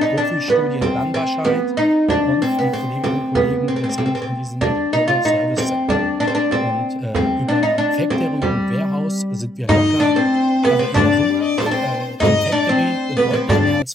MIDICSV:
0, 0, Header, 1, 6, 480
1, 0, Start_track
1, 0, Tempo, 634921
1, 1563, Time_signature, 4, 2, 24, 8
1, 10449, End_track
2, 0, Start_track
2, 0, Title_t, "Violin"
2, 0, Program_c, 0, 40
2, 7324, Note_on_c, 0, 75, 84
2, 7571, Note_on_c, 0, 74, 81
2, 7583, Note_off_c, 0, 75, 0
2, 7679, Note_off_c, 0, 74, 0
2, 7683, Note_on_c, 0, 72, 74
2, 8038, Note_on_c, 0, 71, 73
2, 8050, Note_off_c, 0, 72, 0
2, 8272, Note_off_c, 0, 71, 0
2, 8277, Note_on_c, 0, 74, 80
2, 8589, Note_off_c, 0, 74, 0
2, 8618, Note_on_c, 0, 75, 56
2, 8633, Note_on_c, 0, 74, 77
2, 8644, Note_off_c, 0, 75, 0
2, 8752, Note_on_c, 0, 72, 74
2, 8763, Note_off_c, 0, 74, 0
2, 8853, Note_off_c, 0, 72, 0
2, 8857, Note_on_c, 0, 72, 74
2, 9102, Note_off_c, 0, 72, 0
2, 9229, Note_on_c, 0, 75, 87
2, 9462, Note_on_c, 0, 74, 78
2, 9473, Note_off_c, 0, 75, 0
2, 9595, Note_on_c, 0, 72, 81
2, 9606, Note_off_c, 0, 74, 0
2, 9961, Note_on_c, 0, 71, 70
2, 9972, Note_off_c, 0, 72, 0
2, 10086, Note_on_c, 0, 72, 69
2, 10098, Note_off_c, 0, 71, 0
2, 10191, Note_off_c, 0, 72, 0
2, 10196, Note_on_c, 0, 74, 77
2, 10263, Note_on_c, 0, 72, 69
2, 10274, Note_off_c, 0, 74, 0
2, 10301, Note_on_c, 0, 74, 87
2, 10313, Note_off_c, 0, 72, 0
2, 10449, Note_off_c, 0, 74, 0
2, 10449, End_track
3, 0, Start_track
3, 0, Title_t, "Oud"
3, 0, Program_c, 1, 24
3, 10, Note_on_c, 1, 63, 83
3, 130, Note_off_c, 1, 63, 0
3, 133, Note_on_c, 1, 62, 84
3, 351, Note_off_c, 1, 62, 0
3, 376, Note_on_c, 1, 59, 76
3, 617, Note_off_c, 1, 59, 0
3, 619, Note_on_c, 1, 60, 78
3, 854, Note_off_c, 1, 60, 0
3, 863, Note_on_c, 1, 60, 76
3, 1094, Note_on_c, 1, 59, 73
3, 1100, Note_off_c, 1, 60, 0
3, 1336, Note_off_c, 1, 59, 0
3, 1340, Note_on_c, 1, 63, 81
3, 1579, Note_off_c, 1, 63, 0
3, 1587, Note_on_c, 1, 62, 84
3, 1822, Note_off_c, 1, 62, 0
3, 1829, Note_on_c, 1, 60, 77
3, 1939, Note_off_c, 1, 60, 0
3, 1955, Note_on_c, 1, 59, 64
3, 2062, Note_off_c, 1, 59, 0
3, 2067, Note_on_c, 1, 60, 73
3, 2289, Note_off_c, 1, 60, 0
3, 2298, Note_on_c, 1, 60, 72
3, 2535, Note_on_c, 1, 59, 72
3, 2538, Note_off_c, 1, 60, 0
3, 2777, Note_off_c, 1, 59, 0
3, 2783, Note_on_c, 1, 60, 63
3, 2827, Note_off_c, 1, 60, 0
3, 2844, Note_on_c, 1, 60, 50
3, 2886, Note_off_c, 1, 60, 0
3, 2901, Note_on_c, 1, 60, 55
3, 2934, Note_off_c, 1, 60, 0
3, 2943, Note_on_c, 1, 60, 49
3, 2991, Note_off_c, 1, 60, 0
3, 3007, Note_on_c, 1, 60, 58
3, 3052, Note_off_c, 1, 60, 0
3, 3067, Note_on_c, 1, 60, 47
3, 3110, Note_off_c, 1, 60, 0
3, 3137, Note_on_c, 1, 60, 56
3, 3173, Note_off_c, 1, 60, 0
3, 3188, Note_on_c, 1, 60, 50
3, 3227, Note_off_c, 1, 60, 0
3, 3486, Note_on_c, 1, 62, 91
3, 3724, Note_off_c, 1, 62, 0
3, 3727, Note_on_c, 1, 63, 85
3, 3834, Note_off_c, 1, 63, 0
3, 3837, Note_on_c, 1, 65, 84
3, 3965, Note_off_c, 1, 65, 0
3, 3970, Note_on_c, 1, 63, 88
3, 4191, Note_off_c, 1, 63, 0
3, 4218, Note_on_c, 1, 60, 83
3, 4456, Note_off_c, 1, 60, 0
3, 4459, Note_on_c, 1, 62, 83
3, 4680, Note_off_c, 1, 62, 0
3, 4689, Note_on_c, 1, 62, 85
3, 4740, Note_off_c, 1, 62, 0
3, 4744, Note_on_c, 1, 60, 67
3, 4794, Note_off_c, 1, 60, 0
3, 4798, Note_on_c, 1, 62, 81
3, 4927, Note_off_c, 1, 62, 0
3, 4930, Note_on_c, 1, 60, 78
3, 5263, Note_off_c, 1, 60, 0
3, 5411, Note_on_c, 1, 60, 80
3, 5655, Note_off_c, 1, 60, 0
3, 5658, Note_on_c, 1, 62, 78
3, 5763, Note_off_c, 1, 62, 0
3, 5766, Note_on_c, 1, 63, 75
3, 5879, Note_off_c, 1, 63, 0
3, 5882, Note_on_c, 1, 62, 78
3, 6124, Note_off_c, 1, 62, 0
3, 6127, Note_on_c, 1, 60, 74
3, 6363, Note_on_c, 1, 55, 62
3, 6375, Note_off_c, 1, 60, 0
3, 7056, Note_off_c, 1, 55, 0
3, 7325, Note_on_c, 1, 63, 99
3, 7556, Note_off_c, 1, 63, 0
3, 7559, Note_on_c, 1, 62, 86
3, 7682, Note_on_c, 1, 60, 85
3, 7687, Note_off_c, 1, 62, 0
3, 8046, Note_off_c, 1, 60, 0
3, 8049, Note_on_c, 1, 59, 79
3, 8159, Note_on_c, 1, 60, 76
3, 8172, Note_off_c, 1, 59, 0
3, 8270, Note_off_c, 1, 60, 0
3, 8273, Note_on_c, 1, 62, 96
3, 8753, Note_off_c, 1, 62, 0
3, 8756, Note_on_c, 1, 60, 84
3, 8811, Note_off_c, 1, 60, 0
3, 8816, Note_on_c, 1, 62, 70
3, 8853, Note_off_c, 1, 62, 0
3, 8856, Note_on_c, 1, 60, 80
3, 9101, Note_off_c, 1, 60, 0
3, 9225, Note_on_c, 1, 63, 97
3, 9464, Note_off_c, 1, 63, 0
3, 9467, Note_on_c, 1, 62, 89
3, 9594, Note_on_c, 1, 60, 84
3, 9602, Note_off_c, 1, 62, 0
3, 9951, Note_off_c, 1, 60, 0
3, 9954, Note_on_c, 1, 59, 75
3, 10052, Note_off_c, 1, 59, 0
3, 10061, Note_on_c, 1, 59, 59
3, 10081, Note_on_c, 1, 60, 75
3, 10089, Note_off_c, 1, 59, 0
3, 10200, Note_off_c, 1, 60, 0
3, 10203, Note_on_c, 1, 62, 88
3, 10449, Note_off_c, 1, 62, 0
3, 10449, End_track
4, 0, Start_track
4, 0, Title_t, "Darbuka"
4, 7325, Note_on_c, 9, 64, 94
4, 7400, Note_off_c, 9, 64, 0
4, 7444, Note_on_c, 9, 62, 25
4, 7520, Note_off_c, 9, 62, 0
4, 8041, Note_on_c, 9, 63, 64
4, 8116, Note_off_c, 9, 63, 0
4, 8283, Note_on_c, 9, 64, 87
4, 8359, Note_off_c, 9, 64, 0
4, 8523, Note_on_c, 9, 62, 27
4, 8599, Note_off_c, 9, 62, 0
4, 8645, Note_on_c, 9, 62, 26
4, 8720, Note_off_c, 9, 62, 0
4, 8755, Note_on_c, 9, 63, 66
4, 8831, Note_off_c, 9, 63, 0
4, 8884, Note_on_c, 9, 62, 28
4, 8960, Note_off_c, 9, 62, 0
4, 9238, Note_on_c, 9, 64, 75
4, 9314, Note_off_c, 9, 64, 0
4, 9360, Note_on_c, 9, 62, 27
4, 9436, Note_off_c, 9, 62, 0
4, 10199, Note_on_c, 9, 64, 87
4, 10274, Note_off_c, 9, 64, 0
4, 10449, End_track
5, 0, Start_track
5, 0, Title_t, "Frame drum"
5, 363, Note_on_c, 9, 64, 59
5, 439, Note_off_c, 9, 64, 0
5, 614, Note_on_c, 9, 64, 70
5, 690, Note_off_c, 9, 64, 0
5, 1092, Note_on_c, 9, 64, 65
5, 1168, Note_off_c, 9, 64, 0
5, 1576, Note_on_c, 9, 64, 73
5, 1652, Note_off_c, 9, 64, 0
5, 2296, Note_on_c, 9, 64, 65
5, 2371, Note_off_c, 9, 64, 0
5, 2533, Note_on_c, 9, 64, 70
5, 2609, Note_off_c, 9, 64, 0
5, 3009, Note_on_c, 9, 64, 62
5, 3085, Note_off_c, 9, 64, 0
5, 3487, Note_on_c, 9, 64, 76
5, 3563, Note_off_c, 9, 64, 0
5, 4209, Note_on_c, 9, 64, 62
5, 4285, Note_off_c, 9, 64, 0
5, 4450, Note_on_c, 9, 64, 79
5, 4525, Note_off_c, 9, 64, 0
5, 4924, Note_on_c, 9, 64, 67
5, 4999, Note_off_c, 9, 64, 0
5, 5403, Note_on_c, 9, 64, 85
5, 5478, Note_off_c, 9, 64, 0
5, 6130, Note_on_c, 9, 64, 62
5, 6205, Note_off_c, 9, 64, 0
5, 6368, Note_on_c, 9, 64, 78
5, 6444, Note_off_c, 9, 64, 0
5, 7332, Note_on_c, 9, 64, 82
5, 7408, Note_off_c, 9, 64, 0
5, 8051, Note_on_c, 9, 64, 60
5, 8126, Note_off_c, 9, 64, 0
5, 8296, Note_on_c, 9, 64, 85
5, 8371, Note_off_c, 9, 64, 0
5, 8777, Note_on_c, 9, 64, 65
5, 8853, Note_off_c, 9, 64, 0
5, 9247, Note_on_c, 9, 64, 92
5, 9322, Note_off_c, 9, 64, 0
5, 9968, Note_on_c, 9, 64, 61
5, 10043, Note_off_c, 9, 64, 0
5, 10209, Note_on_c, 9, 64, 84
5, 10284, Note_off_c, 9, 64, 0
5, 10449, End_track
6, 0, Start_track
6, 0, Title_t, "Riq"
6, 7332, Note_on_c, 9, 54, 62
6, 7407, Note_off_c, 9, 54, 0
6, 7452, Note_on_c, 9, 54, 17
6, 7528, Note_off_c, 9, 54, 0
6, 7578, Note_on_c, 9, 54, 18
6, 7653, Note_off_c, 9, 54, 0
6, 7696, Note_on_c, 9, 54, 17
6, 7772, Note_off_c, 9, 54, 0
6, 7816, Note_on_c, 9, 54, 17
6, 7892, Note_off_c, 9, 54, 0
6, 8048, Note_on_c, 9, 54, 51
6, 8124, Note_off_c, 9, 54, 0
6, 8289, Note_on_c, 9, 54, 62
6, 8365, Note_off_c, 9, 54, 0
6, 8413, Note_on_c, 9, 54, 16
6, 8489, Note_off_c, 9, 54, 0
6, 8526, Note_on_c, 9, 54, 18
6, 8602, Note_off_c, 9, 54, 0
6, 8771, Note_on_c, 9, 54, 46
6, 8847, Note_off_c, 9, 54, 0
6, 9019, Note_on_c, 9, 54, 17
6, 9094, Note_off_c, 9, 54, 0
6, 9254, Note_on_c, 9, 54, 57
6, 9330, Note_off_c, 9, 54, 0
6, 9373, Note_on_c, 9, 54, 17
6, 9449, Note_off_c, 9, 54, 0
6, 9491, Note_on_c, 9, 54, 18
6, 9567, Note_off_c, 9, 54, 0
6, 9607, Note_on_c, 9, 54, 17
6, 9682, Note_off_c, 9, 54, 0
6, 9728, Note_on_c, 9, 54, 16
6, 9804, Note_off_c, 9, 54, 0
6, 9965, Note_on_c, 9, 54, 45
6, 10041, Note_off_c, 9, 54, 0
6, 10206, Note_on_c, 9, 54, 53
6, 10282, Note_off_c, 9, 54, 0
6, 10331, Note_on_c, 9, 54, 19
6, 10406, Note_off_c, 9, 54, 0
6, 10449, End_track
0, 0, End_of_file